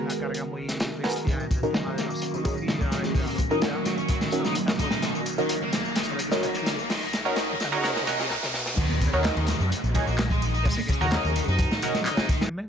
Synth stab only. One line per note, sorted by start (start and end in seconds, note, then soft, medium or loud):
0.00 0.54 B3 loud
0.00 0.55 F#4 medium
0.00 0.55 G#4 medium
0.00 0.55 A#4 loud
1.04 1.14 B3 medium
1.04 1.14 F#4 medium
1.04 1.14 G#4 medium
1.04 1.14 A#4 medium
1.63 1.79 C#4 medium
1.63 1.79 D#4 medium
1.63 1.79 F#4 medium
1.63 1.79 A#4 loud
2.45 2.55 C#4 medium
2.45 2.55 D#4 medium
2.45 2.55 F#4 medium
2.45 2.55 G#4 medium
3.51 4.30 C#4 loud
3.51 4.30 D#4 medium
3.51 4.30 F#4 medium
3.51 4.30 A#4 loud
4.32 4.43 C#4 medium
4.32 4.43 D#4 medium
4.32 4.43 F#4 medium
4.32 4.43 A#4 loud
5.38 5.54 C#4 medium
5.38 5.54 D#4 medium
5.38 5.54 F#4 medium
5.38 5.54 A#4 loud
6.31 6.48 C#4 medium
6.31 6.48 D#4 medium
6.31 6.48 F#4 medium
6.31 6.48 A#4 loud
7.25 7.35 C#4 medium
7.25 7.35 D#4 medium
7.25 7.35 F#4 medium
7.25 7.35 A#4 loud
7.72 7.82 C#4 medium
7.72 7.82 D#4 medium
7.72 7.82 F#4 medium
7.72 7.82 A#4 loud
7.84 8.00 C#4 loud
7.84 8.00 D#4 medium
7.84 8.00 F#4 medium
7.84 8.00 A#4 loud
8.07 8.24 C#4 loud
8.07 8.24 D#4 medium
8.07 8.24 F#4 medium
8.07 8.24 A#4 loud
9.13 9.29 C#4 loud
9.13 9.29 D#4 medium
9.13 9.29 F#4 medium
9.13 9.29 A#4 loud
9.95 10.05 C#4 medium
9.95 10.05 D#4 medium
9.95 10.05 F#4 medium
9.95 10.05 G#4 medium
11.01 11.80 C#4 loud
11.01 11.80 D#4 medium
11.01 11.80 F#4 medium
11.01 11.80 A#4 loud
11.83 11.93 C#4 medium
11.83 11.93 D#4 medium
11.83 11.93 F#4 medium
11.83 11.93 A#4 loud